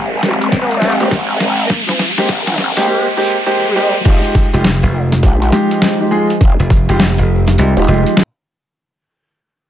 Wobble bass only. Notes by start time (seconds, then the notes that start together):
Already playing: G#1
0.23 D#1
1.11 G#1
2.29 G#1
2.58 G#1
2.77 C2
4.05 F1
5.23 A#1
6.41 F1
7.77 D#1